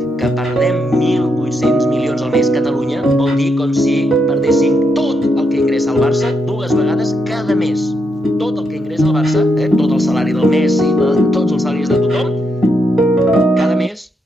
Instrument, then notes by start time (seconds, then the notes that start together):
felt piano
Already playing: A#3 D#4 F#4 A#4 D#5
0.23 B2
0.56 C#5
0.92 B3 D#4 F#4
1.63 B3 D#4 F#4 D#5
2.33 B3 D#4 F#4 B4
3.03 C#3 C#5
3.76 G#3 C#4 E4
4.11 B4
4.47 G#3 C#4 E4 A#4
5.23 G#3 C#4 E4
5.57 G#4
5.95 B2 G#4
6.70 G#3 D#4 F#4
7.48 G#3 D#4
8.24 G#3 D#4
8.98 D#3
9.34 G#4
9.71 F#3 A#3 D#4
10.42 F#3 A#3 D#4 A#4
10.79 F#4
10.98 G#4
11.16 F#3 A#3 D#4 F#4
11.90 B2 G#4
12.62 F#3 B3 D#4
12.98 A#4
13.17 C#5
13.27 E5
13.33 F#3 B3 D#4 D#5